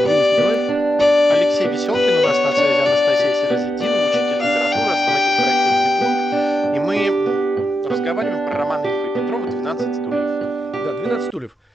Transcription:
<<
  \new Staff \with { instrumentName = "Fiddle" } { \time 12/8 \key g \major \tempo 4. = 64 d''4 r8 d''4 r8 b'8 cis''8 cis''8 d''4 r8 | d''4 f''8 g''2. r4. | r1. | }
  \new Staff \with { instrumentName = "Steel-string acoustic guitar" } { \time 12/8 \key g \major << { r8 b8 d'4 g'8 b4 b8 d'4 g'8 b8 | r8 b8 d'4 g'8 b4 b8 d'4 g'8 b8 | r8 b8 d'4 g'8 b4 b8 d'4 g'8 b8 | } \\ { g,4 r8 g,4 r8 g,4 r8 g,4 r8 | g,4 r8 g,4 r8 g,4 r8 g,4 r8 | g,4 r8 g,4 r8 g,4 r8 g,4 r8 | } >> }
>>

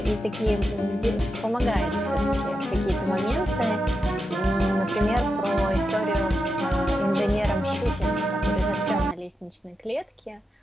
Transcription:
<<
  \new Staff \with { instrumentName = "Accordion" } { \time 4/4 \key ees \minor \tempo 4 = 106 r2. ees'8 des'8~ | des'8 ces'8 ees'16 des'8 ees'16 ees'4 ges'8 f'8~ | f'8 f'8 d'8 f'8 fes'8 ees'8 ees'8 des'8~ | des'8 b8 dis'16 cis'8 dis'16 ees'4 ees'8 d'8 | }
  \new Staff \with { instrumentName = "Nylon-string guitar" } { \time 4/4 \key ees \minor << { <aes d' f'>8. <aes d' f'>8 <aes d' f'>8 <aes d' f'>16 <aes d' f'>8 r16 <aes d' f'>8 <aes d' f'>8 <aes des' ges'>16~ | <aes des' ges'>8. <aes des' ges'>16 <aes des' ges'>16 <aes des' ges'>16 <aes des' ges'>8 <ges ces' ees'>16 <ges ces' ees'>8. <ges ces' ees'>8. r16 | <aes ces' d'>8 r16 <aes ces' d'>8. <aes ces' d'>8 <ges des' fes'>8. <ges des' fes'>8. <ges des' fes'>8 | <dis ais cis'>8. <dis ais cis'>8. <dis ais cis'>16 r16 <ges aes ees'>8. <ges aes ees'>8. <ges aes ees'>8 | } \\ { bes,4 f,4 bes,4 f,4 | ees4 bes,4 aes,4 ees4 | bes,4 f4 bes,4 bes,4 | b,4 fis,4 ces4 ces4 | } >> }
  \new DrumStaff \with { instrumentName = "Drums" } \drummode { \time 4/4 <hh bd ss>8 <hh ss>16 bd16 <hh bd ss>8 hh16 <bd ss>16 <hh bd>16 <hh ss>16 hh16 <hh bd ss>16 <hh bd>16 ss16 hh16 bd16 | <hh bd ss>16 hh16 <hh ss>16 <hh bd>16 <hh bd ss>8 <hh ss>16 <hh bd ss>16 <hh bd>16 <hh ss>16 hh16 <hh bd ss>16 <hh bd>16 <hh ss>16 <hh ss>16 <hh bd>16 | <hh bd ss>8 <hh ss>16 <hh bd>16 <hh bd ss>8 <hh ss>16 <hh bd ss>16 <hh bd>16 <hh ss>16 hh16 <bd ss>16 <hh bd>16 ss16 <hh ss>16 bd16 | <hh bd ss>16 hh16 <hh ss>16 <hh bd>16 <hh bd ss>8 <hh ss>16 <hh bd ss>16 <hh bd>16 <hh ss>16 hh16 <hh bd ss>16 <hh bd>16 <hh ss>16 <hh ss>16 <hh bd>16 | }
>>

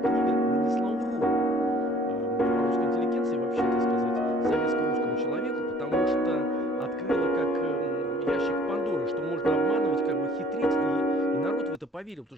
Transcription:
\new Staff \with { instrumentName = "Grand piano" } { \time 4/4 \key ees \minor \tempo 4 = 102 << { r1 | r2. ees''4 | r1 | r1 |
r1 | } \\ { <bes des' ees' ges'>4. r8 <bes des' ees' ges'>4. r8 | <bes des' f' ges'>4. r8 <bes des' f' ges'>4. <b dis' fis' aes' ais'>8~ | <b dis' fis' aes' ais'>4 r4 <b dis' fis' des''>4. r8 | <des' f' aes' bes'>4. r8 <des' f' aes' bes'>4. r8 |
<des' ees' ges' bes'>4. r8 <des' ees' ges' bes'>4. r8 | } >> }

